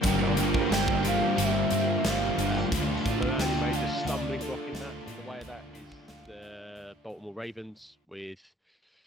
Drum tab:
HH |x-x-x-x-x-x-x-x-|x-x-x-x-x-x-x-x-|x-x-x-x-x-x-x-x-|
SD |----o-------o---|----o-------o---|----o-------o-o-|
BD |o--o-o----------|o-oo------------|o--o-o----------|